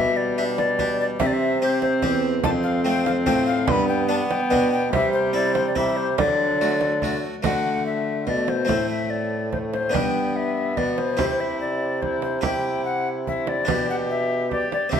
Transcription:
Already playing: B2 G3 E5
0.17 D5
0.37 D4 G4 E5
0.58 D5, frame drum
0.79 D4 G4, frame drum
1.00 D5
1.19 C3 C4 E5, frame drum
1.27 D5
1.33 E5
1.62 C4 G4 C5
1.82 C5, frame drum
2.02 E2 C4 G4, frame drum
2.44 F2 C4 A5, frame drum
2.63 F5
2.84 A3 C4 F4 G5
3.06 F5, frame drum
3.26 A2 A3 C4 F4 G5, frame drum
3.46 F5
3.68 G2 B3 B5 C6, frame drum
3.88 G5
4.09 B3 D4 A5
4.30 G5, frame drum
4.50 B2 B3 D4, frame drum
4.72 G5
4.92 C3 G3 E5, frame drum
5.13 C5
5.33 C4 E4 D5
5.55 C5, frame drum
5.67 D5
5.76 G3 C4 E4 E5, frame drum
5.97 C5
6.18 D3 F#3 D5, frame drum
6.61 A3 F#4
6.81 frame drum
7.02 A3 F#4, frame drum
7.43 D3 A3 F#4 F#5, frame drum
7.86 E5
8.27 B2 A3 D5, frame drum
8.48 C5, frame drum
8.65 A2 A3 C4 E4, frame drum
8.69 A2
8.90 E5
9.10 D5
9.52 A3 C5, frame drum
9.73 C5, frame drum
9.90 G2 B3 D4 G4
9.94 G2 B3 G5, frame drum
10.36 E5
10.77 B2 B3 D5, frame drum
10.98 C5, frame drum
11.17 C3 E4 G4, frame drum
11.40 E5
11.61 D5
12.02 E4 C5, frame drum
12.22 C5, frame drum
12.41 E4 G4 G5, frame drum
12.85 F#5
13.27 E4 E5, frame drum
13.47 D5, frame drum
13.65 B2 D4 G4, frame drum
13.90 F#5
14.11 E5
14.51 G4 D5, frame drum
14.72 D5, frame drum
14.89 C3 C4 G4 E5, frame drum

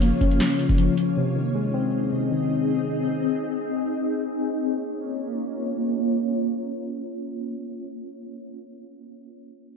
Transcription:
Already playing: C#3 F3 A#3 C#4 F4 C#5
0.02 A#3, closed hi-hat
0.21 C#4, kick, closed hi-hat
0.31 closed hi-hat
0.40 snare, closed hi-hat
0.50 closed hi-hat
0.59 C#3, closed hi-hat
0.69 kick, closed hi-hat
0.78 F3, closed hi-hat
0.97 closed hi-hat
1.16 C3 C4 D#4 G#4 D#5
1.36 D#3
1.55 G#3
1.74 C4
2.12 C3
2.31 D#3
4.22 A#3 C#4 F4 C#5

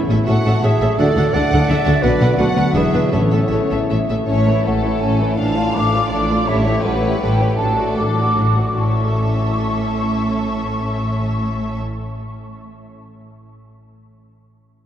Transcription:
Already playing: A2 E4 E5
0.01 E3
0.10 A1 A2 C#4 A4 E5
0.19 E4
0.26 A1 A2 C#4 F#4 A4 E5 F#5
0.37 C#5
0.45 A1 A2 C#4 A4 E5
0.55 A5
0.63 A1 A2 C#4 G#4 A4 E5
0.73 A4
0.81 A1 A2 C#4 E4 A4 E5
0.90 C#4
0.97 D2 D3 D4 F#4 A4 D5 F#5
1.07 A3
1.16 D2 D3 D4 A4 F#5
1.25 F#4
1.34 D2 D3 D4 A4 D5 F#5
1.43 D5
1.51 D2 D3 D4 A4 F#5
1.60 A5
1.68 D2 D3 D4 A4 E5 F#5
1.77 A4
1.86 D2 D3 D4 F#4 A4 F#5
1.94 D4
2.02 B1 B2 D4 F#4 B4 D5 F#5
2.13 F#3
2.20 B1 B2 D4 B4 F#5
2.30 F#4
2.38 D2 D3 B3 D4 F#4 B4 F#5
2.48 B3
2.56 D2 D4 B4 F#5
2.65 F#4
2.74 E1 E2 E3 D4 E4 G#4 B4 E5
2.83 B3
2.93 E1 E2 D4 B4 E5
3.03 E4
3.12 A1 A2 C#4 E4 A4 C#5 E5
3.23 E3
3.31 A1 A2 C#4 A4 E5
3.42 E4
3.50 A1 A2 C#4 A4 E5
3.61 C#5
3.70 A1 A2 C#4 A4 E5
3.80 A5
3.89 A1 A2 C#4 A4 E5
3.99 A4
4.09 A1 A2 C#4 E4 A4 E5
4.18 C#4
4.27 A1 A2 A3 C#4 A4 C#5 E5
4.47 E3 A3 E4 A4 C#5
4.64 A1 A2 A3 C#4 A4 F#5
4.83 E3 A3 E4 C#5
5.01 A1 A2 A3 C#4 A4 G#5
5.19 E3 A3 C#4 E4 C#5
5.37 A1 A2 F3 D4 A4 F5 A5
5.56 A3 F4 A4 D5
5.75 A1 A2 F3 D4 A4 D6
5.93 A3 F4 D5
6.12 A1 A2 F3 D4 A4 D5
6.30 A3 D4 F4 D5
6.47 A1 A2 G3 C#4 E4 A4 C#5 E5
6.65 A3 E4 G4 A4 C#5
6.83 A1 A2 G3 C#4 E4 A4 B4 F#5
7.02 A3 E4 G4 C#5
7.19 A1 A2 G3 C#4 E4 A4 G5
7.39 A3 C#4 E4 G4 C#5
7.57 A1 A2 F#3 D4 A4 A5
7.77 A3 F#4 A4 D5
7.96 A1 A2 F#3 D4 A4 D6
8.17 A3 F#4 D5
8.36 A1 A2 F#3 D4 F#4 A4
8.57 A3 D4 F#4 D5
8.76 A1 A2 C#4 A4 E5 C#6
8.84 A3
8.90 C#4
8.97 E4
9.05 A4
9.12 E5

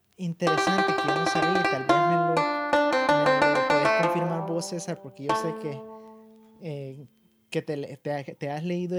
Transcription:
0.47 G4
0.58 G4
0.67 G4
0.78 G4
0.88 G4
0.98 G4
1.08 G4
1.16 G4
1.26 G4
1.35 G4
1.42 G4
1.55 G4
1.64 G4
1.89 F4
2.37 D4
2.73 D4
2.92 C4
3.09 D4
3.26 C4
3.42 D4
3.55 C4
3.70 D4
3.85 A3
4.03 F3
4.25 F#3
4.39 G3
5.29 A3

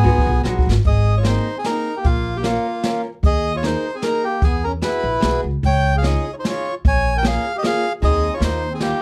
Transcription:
Already playing: B3 G#4
0.03 F#3 G#3 B3 D#4 F#4, kick
0.18 kick
0.27 B1
0.43 A#1 F#3 G#3 B3 D#4 F#4, snare
0.59 kick
0.67 G#1
0.71 snare
0.84 G#1 G#4 D#5, kick, closed hi-hat
1.17 F4 C#5
1.23 A#3 C4 D#4 G#4 C5, snare, closed hi-hat
1.28 D#4
1.57 C4 G#4
1.64 A#3 C4 D#4 G#4 A#4, snare, closed hi-hat
1.97 A#3 G4
2.04 A#1 A#3 F4, kick, closed hi-hat
2.37 A#3 G4
2.43 A#3 C#4 F4 A#4, snare, closed hi-hat
2.83 A#3 C#4 F4 A#4, snare, closed hi-hat
3.23 D#2 G#4 D#5, kick, closed hi-hat
3.55 F4 C#5
3.63 A#3 D#4 G#4 A#4 C5, snare, closed hi-hat
3.95 C4 G#4
4.02 A#3 D#4 G#4 A#4, snare, closed hi-hat
4.24 A#3 G4
4.42 E2 B3 G#4, kick, closed hi-hat
4.64 C#4 A#4
4.82 B3 E4 F#4 G#4 B4, snare, closed hi-hat
5.03 A#1
5.20 B1 B3 E4 F#4 G#4, snare, closed hi-hat
5.44 C#2
5.63 C#2 C#5 G5, kick, closed hi-hat
5.97 G#4 F5
6.02 C#4 D#4 F4 G#4 D#5, snare, closed hi-hat
6.33 F4 C#5
6.38 D#4 C5
6.44 C#4 D#4 F4 G#4, snare, closed hi-hat
6.49 C#5
6.85 A#1 C#5 G#5, kick, closed hi-hat
7.17 A#4 G5
7.23 A#3 C#4 F4 G#4, snare, closed hi-hat
7.28 F5
7.56 G4 D#5
7.63 A#3 C#4 F4 G#4 F5, snare, closed hi-hat
8.02 D#2 G#3 C4 D#4 G#4 D#5, kick, closed hi-hat
8.34 F4 C#5
8.39 D#2 G3 A#3 D#4 F4, snare, closed hi-hat
8.44 C5
8.71 C4 G#4
8.80 G3 A#3 D#4 F4 G4, snare, closed hi-hat

